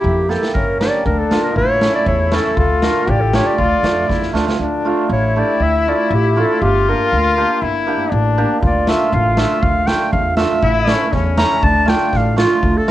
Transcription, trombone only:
Already playing: E4
0.56 C#4
1.05 D4
1.55 E4
2.57 F4
3.08 G4
3.58 F4
4.09 E4
4.35 D4
4.61 D4
5.10 E4
6.61 F4
7.62 E4
8.11 D4
8.62 F4
10.63 E4
11.13 C#4
11.62 D4
12.63 A3

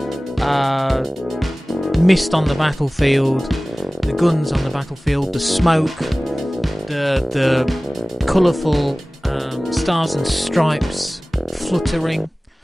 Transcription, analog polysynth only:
Already playing: B3 D#4 E4 B4
1.16 B3 D#4 E4 G#4
1.68 A#3 D#4 E4 G#4
3.24 A#3 D#4 E4 G#4
4.03 A#3 D#4 E4 G#4
5.33 A#3 D#4 E4 G#4
6.11 B3 D#4 E4 G#4
7.42 B3 D#4 E4 G#4
8.21 B3 D#4 E4 A#4
9.51 B3 D#4 E4 A#4
10.03 A#3 D#4 E4 G#4
11.60 A#3 D#4 E4 G#4

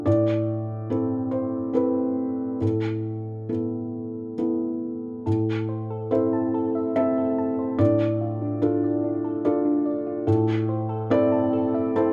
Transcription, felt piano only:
0.06 A2 D5
0.90 C4 E4 A4
1.31 C5
1.73 C4 E4 A4 B4
2.61 A2 A4
3.49 B3 E4 A4
4.38 B3 E4 A4
5.26 A2
6.11 C4 E4 A4 C5
6.96 C4 E4 A4 E5
7.78 A2 D5
8.62 D4 F4 A4
9.45 D4 F4 A4
10.27 A2
11.10 C4 E4 A4 D5
11.96 C4 E4 A4 C5

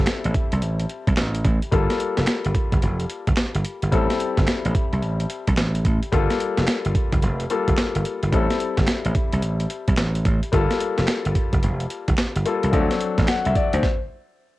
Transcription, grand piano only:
Already playing: G3 C4 E4 A4
1.71 G3 A#3 F4 A4
3.92 G3 C4 E4 A4
6.12 G3 A#3 F4 A4
7.50 G3 A#3 F4 A4
8.32 G3 C4 E4 A4
10.52 G3 A#3 F4 A4
12.45 G3 A#3 F4 A4
12.72 F3 C4 D4 A4
12.78 F#3
13.28 F#5
13.46 E5
13.56 D5
13.73 C5

